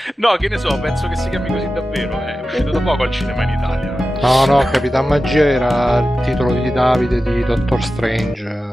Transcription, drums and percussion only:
0.40 high conga soft
0.56 high conga soft
0.71 high conga medium
0.86 high conga soft
1.02 high conga soft
1.18 high conga soft
1.33 high conga medium
1.49 high conga medium
1.64 high conga soft
1.81 high conga soft
1.96 high conga medium
2.12 high conga soft
2.28 high conga soft
2.44 high conga soft
2.59 high conga medium
2.75 high conga medium
2.90 high conga soft
3.05 high conga soft
3.21 high conga medium
3.36 high conga soft
3.52 high conga soft
3.67 high conga soft
3.83 high conga medium
3.99 high conga medium
4.14 high conga soft
4.30 high conga soft
4.46 high conga medium
4.62 high conga soft
4.77 high conga soft
4.93 high conga soft
5.09 high conga medium
5.24 high conga medium
5.40 high conga soft
5.56 high conga soft
5.70 high conga medium
5.87 high conga soft
6.02 high conga soft
6.18 high conga soft
6.33 high conga medium
6.49 high conga medium
6.64 high conga soft
6.79 high conga soft
6.95 high conga medium
7.12 high conga soft
7.26 high conga soft
7.42 high conga soft
7.57 high conga medium
7.72 high conga medium
7.87 high conga soft
8.03 high conga soft
8.19 high conga medium

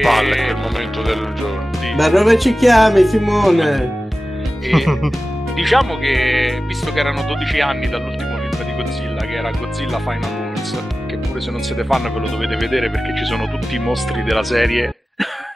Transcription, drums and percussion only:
0.03 snare medium
0.03 closed hi-hat medium
0.38 closed hi-hat medium
0.72 kick loud
0.72 closed hi-hat medium
1.06 kick medium
1.06 closed hi-hat medium
1.40 closed hi-hat medium
1.74 snare loud
1.74 closed hi-hat medium
2.08 closed hi-hat medium
2.42 kick loud
2.42 closed hi-hat medium
2.76 kick medium
2.76 snare soft
2.76 closed hi-hat medium
3.10 closed hi-hat medium
3.44 snare loud
3.44 closed hi-hat medium
3.78 kick medium
3.78 closed hi-hat medium
4.12 kick loud
4.12 closed hi-hat medium
4.46 kick medium
4.46 closed hi-hat medium
4.80 snare soft
4.80 closed hi-hat medium
5.14 snare loud
5.14 closed hi-hat medium
5.47 closed hi-hat medium
5.81 kick loud
5.81 closed hi-hat medium
6.15 kick medium
6.15 closed hi-hat medium
6.49 closed hi-hat medium
6.83 snare loud
6.83 closed hi-hat medium
7.17 snare soft
7.17 closed hi-hat medium
7.50 kick loud
7.50 closed hi-hat medium
7.85 kick medium
7.85 closed hi-hat medium
8.19 closed hi-hat medium
8.53 snare loud
8.53 closed hi-hat medium
8.86 closed hi-hat medium
9.20 kick loud
9.20 closed hi-hat medium
9.54 kick medium
9.54 closed hi-hat medium
9.89 snare soft
9.89 closed hi-hat medium
10.23 snare medium
10.56 snare medium
10.74 snare medium
10.91 kick loud
10.91 closed hi-hat medium
11.25 kick medium
11.25 snare soft
11.25 closed hi-hat medium
11.59 closed hi-hat medium
11.93 snare loud
11.93 closed hi-hat medium
12.28 closed hi-hat medium
12.61 kick loud
12.61 closed hi-hat medium
12.94 kick medium
12.94 closed hi-hat medium
13.29 closed hi-hat medium
13.63 snare loud
13.63 closed hi-hat medium
13.97 closed hi-hat medium
14.30 kick loud
14.30 closed hi-hat medium
14.65 kick medium
14.65 snare soft
14.65 closed hi-hat medium

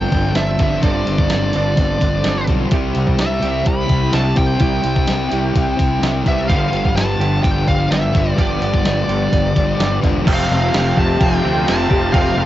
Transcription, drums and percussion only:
0.12 kick medium
0.12 open hi-hat soft
0.35 snare loud
0.35 open hi-hat medium
0.59 kick medium
0.59 open hi-hat medium
0.83 kick loud
0.83 open hi-hat medium
1.07 open hi-hat medium
1.19 kick medium
1.30 snare loud
1.30 open hi-hat medium
1.53 open hi-hat medium
1.77 kick medium
1.77 open hi-hat medium
2.01 kick medium
2.01 open hi-hat medium
2.24 snare loud
2.24 open hi-hat medium
2.47 kick medium
2.47 open hi-hat medium
2.71 kick loud
2.71 open hi-hat medium
2.95 open hi-hat medium
3.07 kick medium
3.19 snare loud
3.19 open hi-hat medium
3.42 open hi-hat medium
3.66 kick loud
3.66 open hi-hat medium
3.89 kick medium
3.89 open hi-hat soft
4.13 snare loud
4.13 open hi-hat medium
4.36 kick medium
4.36 open hi-hat medium
4.60 kick loud
4.60 open hi-hat medium
4.84 open hi-hat medium
4.96 kick medium
4.96 snare soft
5.07 snare loud
5.07 open hi-hat medium
5.32 open hi-hat medium
5.56 kick medium
5.56 open hi-hat medium
5.79 kick medium
5.79 open hi-hat medium
6.03 snare loud
6.03 open hi-hat medium
6.26 kick medium
6.26 open hi-hat medium
6.50 kick loud
6.50 open hi-hat medium
6.73 open hi-hat medium
6.85 kick medium
6.85 snare soft
6.97 snare loud
6.97 open hi-hat medium
7.21 open hi-hat medium
7.44 kick loud
7.44 open hi-hat medium
7.68 kick medium
7.68 open hi-hat soft
7.92 snare loud
7.92 open hi-hat medium
8.15 kick medium
8.15 open hi-hat medium
8.38 kick loud
8.38 open hi-hat medium
8.62 open hi-hat medium
8.74 kick medium
8.74 snare soft
8.85 snare loud
8.85 open hi-hat medium
9.09 open hi-hat medium
9.33 kick loud
9.33 open hi-hat medium
9.56 kick medium
9.56 open hi-hat medium
9.80 snare loud
9.80 open hi-hat medium
10.03 kick medium
10.03 open hi-hat medium
10.27 kick loud
10.27 crash loud
10.27 crash medium
10.39 snare soft
10.74 snare loud
10.74 crash medium
10.97 kick medium
11.21 kick loud
11.21 crash medium
11.68 snare loud
11.68 crash medium
11.91 kick medium
12.14 kick loud
12.14 crash medium
12.27 snare soft

